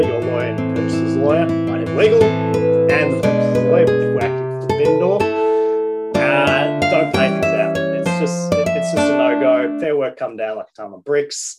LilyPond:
\new Staff \with { instrumentName = "Nylon-string guitar" } { \time 6/8 \key a \minor \tempo 4. = 62 << { a'4. r4. | a'8 b'8 c''8 d''8 b'8 gis'8 | g'8. a'16 b'8 a'4. | d''8 e''8 f''8 g''8 e''8 cis''8 |
c''8. d''16 e''8 d''4. | } \\ { a,16 e16 e'16 c'16 e16 e'8 e16 e'16 c'16 e16 e'16 | <a, e c'>4. <b, gis d'>4. | c4. <a e'>4. | <d a f'>4. <e g cis'>4. |
f4. <a d'>4. | } >> }